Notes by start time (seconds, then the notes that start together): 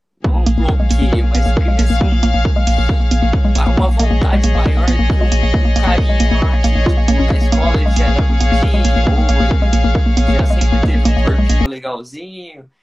0.24 A#3 G#4, kick
0.36 A#3
0.46 A#1 A#3 F5, open hi-hat
0.58 A#1 A#3
0.62 C#5
0.68 A#4, kick
0.80 G#3
0.91 A#1 A#3, open hi-hat
1.02 A#1 A#3
1.13 A#4, kick
1.24 A#3
1.35 A#1 B3, open hi-hat
1.46 A#1 A#3
1.57 A#4, kick
1.68 G#3
1.79 A#1 A#3, open hi-hat
1.90 A#1 A#3
2.01 A#3, kick
2.12 A#3
2.23 A#1 A#3, open hi-hat
2.34 A#1 A#3
2.45 A#4, kick
2.56 G#3
2.67 A#1 A#3, open hi-hat
2.78 A#1 A#3
2.89 A#4, kick
3.00 A#3
3.11 A#1 B3, open hi-hat
3.22 A#1 A#3
3.33 A#4, kick
3.45 G#3
3.55 A#1 A#3, open hi-hat
3.66 A#1 A#3
3.77 A#3, kick
3.89 A#3
3.99 A#1 A#3 D#5, open hi-hat
4.11 A#1 A#3
4.22 A#4, kick
4.33 G#3
4.44 A#1 A#3, open hi-hat
4.55 A#1 A#3
4.66 A#4, kick
4.77 A#3
4.88 A#1 B3, open hi-hat
4.99 A#1 A#3
5.10 A#4, kick
5.21 G#3
5.32 A#1 A#3, open hi-hat
5.43 A#1 A#3
5.54 A#3, kick
5.65 A#3
5.76 A#1 A#3, open hi-hat
5.87 A#1 A#3
5.98 A#4, kick
6.09 G#3
6.20 A#1 A#3, open hi-hat
6.31 A#1 A#3
6.42 A#4, kick
6.53 A#3
6.64 A#1 A#3, open hi-hat
6.75 A#1 A#3
6.86 F4, kick
6.97 A#3
7.08 A#1 A#3, open hi-hat
7.19 A#1 C#4
7.30 A#3, kick
7.42 A#3
7.52 A#1 A#3 F5, open hi-hat
7.64 A#1 A#3
7.74 A#4, kick
7.86 G#3
7.96 A#1 A#3, open hi-hat
8.08 A#1 A#3
8.19 A#4, kick
8.30 A#3
8.41 A#1 B3, open hi-hat
8.52 A#1 A#3
8.63 A#4, kick
8.74 G#3
8.85 A#1 A#3, open hi-hat
8.96 A#1 A#3
9.07 A#3, kick
9.18 A#3
9.29 A#1 A#3, open hi-hat
9.40 A#1 A#3
9.51 A#4, kick
9.62 G#3
9.73 A#1 A#3, open hi-hat
9.84 A#1 A#3
9.95 A#4, kick
10.06 A#3
10.17 A#1 B3, open hi-hat
10.28 A#1 A#3
10.39 A#4, kick
10.50 G#3
10.61 A#1 A#3, open hi-hat
10.72 A#1 A#3
10.83 A#3, kick
10.94 A#3
11.05 A#1 A#3 D#5, open hi-hat
11.17 A#1 A#3
11.27 A#4, kick
11.39 G#3
11.49 A#1 A#3, open hi-hat
11.61 A#1 A#3